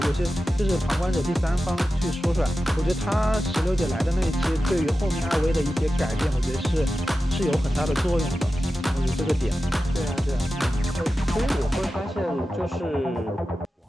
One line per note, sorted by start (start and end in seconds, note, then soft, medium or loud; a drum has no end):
0.00 0.09 F2 loud
0.00 11.93 F3 medium
0.00 11.93 C4 medium
0.00 kick loud
0.00 clap loud
0.00 closed hi-hat medium
0.00 ride medium
0.14 0.24 F1 medium
0.14 0.20 F2 loud
0.14 closed hi-hat medium
0.25 0.36 F1 loud
0.25 0.31 F2 medium
0.25 open hi-hat loud
0.36 0.42 F2 loud
0.36 closed hi-hat medium
0.47 0.56 F3 medium
0.47 kick loud
0.47 closed hi-hat medium
0.47 ride medium
0.58 0.69 F1 medium
0.58 closed hi-hat medium
0.69 0.80 F1 loud
0.69 0.78 G#2 medium
0.69 open hi-hat loud
0.80 0.91 F1 medium
0.80 0.86 F2 loud
0.80 closed hi-hat medium
0.91 0.97 F2 loud
0.91 kick loud
0.91 clap loud
0.91 closed hi-hat medium
0.91 ride medium
1.02 1.13 F1 medium
1.02 1.09 F2 medium
1.02 closed hi-hat medium
1.13 1.24 F1 loud
1.13 1.20 F2 loud
1.13 open hi-hat loud
1.25 1.34 F3 medium
1.25 closed hi-hat medium
1.35 kick loud
1.35 closed hi-hat medium
1.35 ride medium
1.47 1.57 F1 medium
1.47 1.56 G#2 medium
1.47 closed hi-hat medium
1.57 1.68 F1 loud
1.57 1.64 F2 loud
1.57 open hi-hat loud
1.69 1.75 F2 loud
1.69 closed hi-hat medium
1.80 1.86 F2 medium
1.80 kick loud
1.80 clap loud
1.80 closed hi-hat medium
1.80 ride medium
1.91 2.01 F1 medium
1.91 1.97 F2 loud
1.91 closed hi-hat medium
2.02 2.13 F1 loud
2.02 2.11 F3 medium
2.02 open hi-hat loud
2.13 closed hi-hat medium
2.24 2.33 G#2 medium
2.24 kick loud
2.24 closed hi-hat medium
2.24 ride medium
2.35 2.45 F1 medium
2.35 2.41 F2 loud
2.35 closed hi-hat medium
2.46 2.56 F1 loud
2.46 2.52 F2 loud
2.46 open hi-hat loud
2.57 2.68 F1 medium
2.57 2.63 F2 medium
2.57 closed hi-hat medium
2.68 2.74 F2 loud
2.68 kick loud
2.68 clap loud
2.68 closed hi-hat medium
2.68 ride medium
2.79 2.89 F1 medium
2.79 2.88 F3 medium
2.79 closed hi-hat medium
2.90 3.01 F1 loud
2.90 open hi-hat loud
3.01 3.10 G#2 medium
3.01 closed hi-hat medium
3.12 3.18 F2 loud
3.12 kick loud
3.12 closed hi-hat medium
3.12 ride medium
3.23 3.33 F1 medium
3.23 3.29 F2 loud
3.23 closed hi-hat medium
3.34 3.45 F1 loud
3.34 3.40 F2 medium
3.34 open hi-hat loud
3.45 3.51 F2 loud
3.45 closed hi-hat medium
3.56 3.65 F3 medium
3.56 kick loud
3.56 clap loud
3.56 closed hi-hat medium
3.56 ride medium
3.67 3.78 F1 medium
3.67 closed hi-hat medium
3.78 3.89 F1 loud
3.78 3.87 G#2 medium
3.78 open hi-hat loud
3.89 3.95 F2 loud
3.89 closed hi-hat medium
4.00 4.06 F2 loud
4.00 kick loud
4.00 closed hi-hat medium
4.00 ride medium
4.11 4.22 F1 medium
4.11 4.17 F2 medium
4.11 closed hi-hat medium
4.22 4.33 F1 loud
4.22 4.28 F2 loud
4.22 kick medium
4.22 open hi-hat loud
4.33 4.44 F1 medium
4.33 4.42 F3 medium
4.33 closed hi-hat medium
4.44 kick loud
4.44 clap loud
4.44 closed hi-hat medium
4.44 ride medium
4.55 4.66 F1 medium
4.55 4.64 G#2 medium
4.55 closed hi-hat medium
4.66 4.77 F1 loud
4.66 4.72 F2 loud
4.66 clap medium
4.66 open hi-hat loud
4.77 4.83 F2 loud
4.77 closed hi-hat medium
4.88 4.95 F2 medium
4.88 kick loud
4.88 closed hi-hat medium
4.88 ride medium
4.99 5.10 F1 medium
4.99 5.05 F2 loud
4.99 closed hi-hat medium
5.10 5.21 F1 loud
5.10 5.20 F3 medium
5.10 open hi-hat loud
5.22 5.28 F2 loud
5.22 closed hi-hat medium
5.32 5.42 G#2 medium
5.32 kick loud
5.32 clap loud
5.32 closed hi-hat medium
5.32 ride medium
5.44 5.54 F1 medium
5.44 5.50 F2 loud
5.44 closed hi-hat medium
5.54 5.66 F1 loud
5.54 5.61 F2 loud
5.54 open hi-hat loud
5.66 5.72 F2 medium
5.66 closed hi-hat medium
5.76 5.83 F2 loud
5.76 kick loud
5.76 closed hi-hat medium
5.76 ride medium
5.88 5.98 F1 medium
5.88 5.97 F3 medium
5.88 closed hi-hat medium
5.99 6.09 F1 loud
5.99 6.05 F2 loud
5.99 open hi-hat loud
6.10 6.21 F1 medium
6.10 6.19 G#2 medium
6.10 closed hi-hat medium
6.21 kick loud
6.21 clap loud
6.21 closed hi-hat medium
6.21 ride medium
6.32 6.42 F1 medium
6.32 6.38 F2 loud
6.32 closed hi-hat medium
6.43 6.54 F1 loud
6.43 6.49 F2 medium
6.43 open hi-hat loud
6.54 6.60 F2 loud
6.54 closed hi-hat medium
6.65 6.74 F3 medium
6.65 kick loud
6.65 closed hi-hat medium
6.65 ride medium
6.76 6.86 F1 medium
6.76 6.82 F2 loud
6.76 closed hi-hat medium
6.87 6.98 F1 loud
6.87 6.96 G#2 medium
6.87 open hi-hat loud
6.98 7.04 F2 loud
6.98 closed hi-hat medium
7.09 7.15 F2 loud
7.09 kick loud
7.09 clap loud
7.09 closed hi-hat medium
7.09 ride medium
7.20 7.30 F1 medium
7.20 7.26 F2 medium
7.20 closed hi-hat medium
7.31 7.42 F1 loud
7.31 7.37 F2 loud
7.31 open hi-hat loud
7.42 7.51 F3 medium
7.42 closed hi-hat medium
7.53 7.59 F2 loud
7.53 kick loud
7.53 closed hi-hat medium
7.53 ride medium
7.64 7.74 F1 medium
7.64 7.73 G#2 medium
7.64 closed hi-hat medium
7.75 7.86 F1 loud
7.75 7.81 F2 loud
7.75 open hi-hat loud
7.86 7.97 F1 medium
7.86 7.92 F2 loud
7.86 closed hi-hat medium
7.97 8.03 F2 medium
7.97 kick loud
7.97 clap loud
7.97 closed hi-hat medium
7.97 ride medium
8.08 8.19 F1 medium
8.08 8.14 F2 loud
8.08 closed hi-hat medium
8.19 8.30 F1 loud
8.19 8.28 F3 medium
8.19 open hi-hat loud
8.30 8.36 F2 loud
8.30 closed hi-hat medium
8.41 8.51 G#2 medium
8.41 kick loud
8.41 closed hi-hat medium
8.41 ride medium
8.52 8.63 F1 medium
8.52 8.58 F2 loud
8.52 closed hi-hat medium
8.63 8.74 F1 loud
8.63 8.70 F2 loud
8.63 open hi-hat loud
8.75 8.81 F2 medium
8.75 closed hi-hat medium
8.85 8.92 F2 loud
8.85 kick loud
8.85 clap loud
8.85 closed hi-hat medium
8.85 ride medium
8.97 9.07 F1 medium
8.97 9.06 F3 medium
8.97 closed hi-hat medium
9.07 9.18 F1 loud
9.07 9.14 F2 loud
9.07 open hi-hat loud
9.19 9.28 G#2 medium
9.19 closed hi-hat medium
9.29 9.36 F2 loud
9.29 kick loud
9.29 closed hi-hat medium
9.29 ride medium
9.41 9.51 F1 medium
9.41 9.47 F2 loud
9.41 closed hi-hat medium
9.51 9.62 F1 loud
9.51 9.58 F2 medium
9.51 open hi-hat loud
9.63 9.73 F1 medium
9.63 9.69 F2 loud
9.63 closed hi-hat medium
9.74 9.83 F3 medium
9.74 kick loud
9.74 clap loud
9.74 closed hi-hat medium
9.74 ride medium
9.85 9.95 F1 medium
9.85 9.91 F2 loud
9.85 closed hi-hat medium
9.96 10.07 F1 loud
9.96 10.05 G#2 medium
9.96 open hi-hat loud
10.07 10.13 F2 loud
10.07 closed hi-hat medium
10.18 10.24 F2 loud
10.18 kick loud
10.18 closed hi-hat medium
10.18 ride medium
10.29 10.39 F1 medium
10.29 10.35 F2 medium
10.29 closed hi-hat medium
10.40 10.51 F1 loud
10.40 10.46 F2 loud
10.40 open hi-hat loud
10.51 10.60 F3 medium
10.51 closed hi-hat medium
10.62 10.68 F2 loud
10.62 kick loud
10.62 clap loud
10.62 closed hi-hat medium
10.62 ride medium
10.73 10.83 F1 medium
10.73 10.82 G#2 medium
10.73 closed hi-hat medium
10.84 10.95 F1 loud
10.84 10.90 F2 loud
10.84 open hi-hat loud
10.95 11.01 F2 loud
10.95 closed hi-hat medium
11.06 11.12 F2 medium
11.06 kick loud
11.06 snare medium
11.06 closed hi-hat medium
11.06 ride medium
11.17 11.28 F1 medium
11.17 11.23 F2 loud
11.17 snare medium
11.17 open hi-hat medium
11.28 11.39 F1 loud
11.28 11.37 F3 medium
11.28 kick medium
11.28 snare medium
11.28 open hi-hat loud
11.39 11.50 F1 medium
11.39 11.45 F2 loud
11.39 snare medium
11.39 closed hi-hat medium
11.50 11.59 G#2 medium
11.50 kick loud
11.50 snare medium
11.50 clap loud
11.50 closed hi-hat medium
11.50 ride medium
11.61 11.72 F1 medium
11.61 11.67 F2 loud
11.61 closed hi-hat medium
11.72 11.83 F1 loud
11.72 11.78 F2 loud
11.72 snare loud
11.72 open hi-hat loud
11.83 11.89 F2 medium
11.83 snare medium
11.83 closed hi-hat medium
11.94 12.00 F2 loud
11.94 13.65 F3 medium
11.94 13.65 C4 medium
12.05 12.11 F2 medium
12.16 12.22 F2 loud
12.27 12.36 F3 medium
12.38 12.44 F2 medium
12.50 12.59 G#2 medium
12.60 12.67 F2 medium
12.72 12.78 F2 loud
12.82 12.89 F2 medium
12.94 13.00 F2 loud
13.04 13.14 F3 medium
13.16 13.22 F2 loud
13.27 13.36 G#2 medium
13.38 13.44 F2 loud
13.49 13.55 F2 loud
13.60 13.65 F2 medium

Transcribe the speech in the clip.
有些就是旁观者第三方去说出来，我觉得他石榴姐来的那一期，对于后面艾薇的一些改变，我觉得是是有很大的作用的。我觉得这个点，对啊，对啊，嗯，呃，所以我会发现就是。